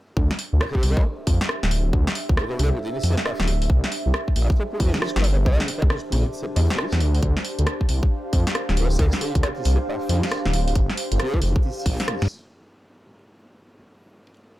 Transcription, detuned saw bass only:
0.17 0.29 D2 loud
0.53 0.60 D2 medium
0.83 0.95 C2 medium
1.27 1.39 F2 loud
1.63 1.91 D1 medium
1.93 2.05 D2 loud
2.29 2.36 D2 medium
2.59 2.71 C2 medium
3.04 3.15 F2 loud
3.40 3.68 D1 medium
3.70 3.82 C2 loud
4.06 4.13 C2 medium
4.36 4.48 A#1 medium
4.80 4.92 E2 loud
5.16 5.44 G1 medium
5.46 5.58 C2 loud
5.82 5.89 C2 medium
6.12 6.24 A#1 medium
6.56 6.68 E2 loud
6.92 7.02 E2 loud
7.00 7.20 D2 loud
7.23 7.34 D2 loud
7.59 7.65 D2 medium
7.89 8.01 C2 medium
8.33 8.45 F2 loud
8.69 8.97 D1 medium
8.99 9.11 D2 loud
9.35 9.42 D2 medium
9.65 9.77 C2 medium
10.09 10.21 F2 loud
10.45 10.74 D1 medium
10.76 10.87 G1 loud
11.12 11.18 G1 medium
11.42 11.54 F1 medium
11.86 11.98 A#1 loud
12.22 12.28 G2 medium

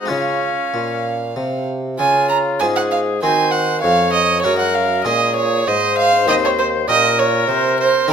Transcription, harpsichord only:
0.06 0.69 G#3 soft
0.06 1.94 C#4 soft
0.06 1.94 F4 soft
0.10 0.48 C#3 soft
0.74 1.32 A#2 soft
1.36 1.95 C3 soft
2.00 2.57 C#3 medium
2.61 3.18 G#2 medium
2.61 3.05 G#3 soft
2.61 3.05 C#4 soft
2.61 3.06 F4 soft
3.23 3.80 D#3 medium
3.23 3.80 C4 soft
3.23 3.80 F#4 soft
3.84 4.41 F2 medium
4.44 5.02 F#2 medium
4.44 4.88 G#3 soft
4.44 4.89 C#4 soft
4.44 4.89 G#4 soft
5.05 5.62 A#2 medium
5.05 5.49 G#3 soft
5.05 5.50 C#4 soft
5.05 5.50 G#4 soft
5.67 6.24 G#2 soft
6.28 6.84 D#2 medium
6.28 6.72 G#3 soft
6.28 6.72 C4 soft
6.28 6.72 D#4 soft
6.89 7.45 A#2 medium
6.89 7.45 C#4 soft
6.89 7.45 G4 soft
7.49 8.04 C3 medium
8.08 8.13 D#3 medium
8.08 8.13 C4 medium
8.08 8.13 D#4 soft
8.08 8.13 G#4 soft

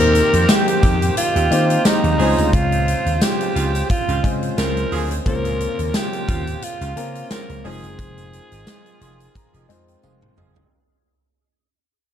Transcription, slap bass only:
0.00 0.20 D#2 loud
0.33 0.45 F2 loud
0.83 1.09 F2 medium
1.36 1.47 D#2 loud
1.51 1.77 D#3 loud
2.04 2.15 D#2 medium
2.19 2.33 C#2 loud
2.38 2.49 D2 medium
2.53 2.93 C#2 loud
3.06 3.18 D#2 medium
3.56 3.81 C#2 medium
4.08 4.20 C#2 loud
4.24 4.49 C#3 loud
4.58 4.83 C#2 medium
4.92 5.17 D2 medium
5.26 5.66 C#2 loud
5.79 5.90 D#2 medium
6.29 6.54 D#2 loud
6.81 6.93 C#2 medium
6.96 7.22 C#3 loud
7.49 7.61 C#2 medium
7.65 7.79 F1 loud
7.83 7.95 F#1 medium
7.99 8.38 F1 loud
8.52 8.63 G#1 medium
9.01 9.27 F1 medium
9.54 9.65 F1 loud
9.69 9.95 F2 medium
10.03 10.29 F1 medium
10.37 10.63 F#1 medium

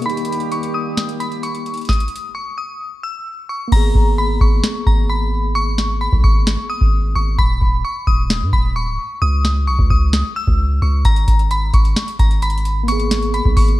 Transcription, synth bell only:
0.06 0.49 B5 loud
0.52 0.69 C#6 medium
0.74 1.17 D#6 medium
1.20 1.37 B5 medium
1.43 1.86 C#6 medium
1.89 2.32 D#6 loud
2.35 2.52 C#6 medium
2.58 3.01 D#6 medium
3.03 3.46 E6 medium
3.49 3.67 C#6 medium
3.72 4.15 A#5 loud
4.18 4.35 B5 medium
4.41 4.84 C#6 medium
4.87 5.04 A#5 medium
5.10 5.53 B5 medium
5.55 5.98 C#6 loud
6.01 6.18 B5 medium
6.24 6.67 C#6 medium
6.70 7.13 D#6 medium
7.15 7.33 C#6 medium
7.39 7.82 B5 loud
7.85 8.02 C#6 medium
8.07 8.50 D#6 medium
8.53 8.70 B5 medium
8.76 9.19 C#6 medium
9.22 9.65 D#6 loud
9.67 9.85 C#6 medium
9.90 10.33 D#6 medium
10.36 10.79 E6 medium
10.82 10.99 C#6 medium
11.05 11.48 A#5 loud
11.51 11.68 B5 medium
11.74 12.17 C#6 medium
12.20 12.37 A#5 medium
12.43 12.85 B5 medium
12.88 13.31 C#6 loud
13.34 13.51 B5 medium
13.57 13.79 C#6 medium

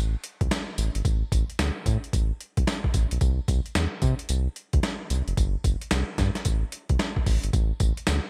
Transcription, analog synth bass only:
0.00 0.16 A1 loud
0.42 0.48 C2 medium
0.78 0.90 A1 loud
0.95 1.02 G#1 medium
1.05 1.24 A1 loud
1.32 1.44 A1 loud
1.59 1.71 D2 medium
1.86 1.98 A2 loud
2.14 2.32 A1 loud
2.58 2.64 C2 medium
2.94 3.06 A1 medium
3.12 3.19 B1 loud
3.21 3.40 C2 loud
3.49 3.61 C2 loud
3.75 3.87 E2 medium
4.02 4.14 C3 loud
4.30 4.48 C2 loud
4.74 4.81 D2 medium
5.11 5.22 C2 loud
5.28 5.34 F#1 medium
5.38 5.57 G1 loud
5.65 5.77 G1 medium
5.92 6.04 C2 loud
6.18 6.30 G2 loud
6.46 6.64 A1 medium
6.90 6.97 C2 medium
7.27 7.39 A1 loud
7.44 7.51 G#1 medium
7.54 7.73 A1 loud
7.81 7.93 A1 loud
8.08 8.20 D2 loud

